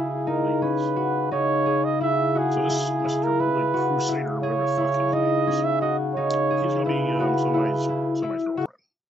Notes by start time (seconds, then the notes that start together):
Already playing: C#3 C#4 E4 F#4 G#4
0.27 D#4 A#4
0.62 C#4 B4
0.96 F#4
1.31 C#3 D#4 C#5
1.66 G#4
1.85 D#5
2.01 E4 E5
2.35 F#4 G#4
2.69 E4
3.05 E4
3.23 A#4
3.40 E4 B4
3.74 C#3 F#4
4.08 E4
4.43 G#4 C#5
4.77 E4
5.12 D#4 D#5
5.47 C#4
5.64 E5
5.81 F#4 D#5
6.15 C#3 D#4 C#5
6.51 G#4
6.86 E4 B4
7.20 F#4
7.54 E4
7.89 E4
8.23 E4
8.57 C#3 F#4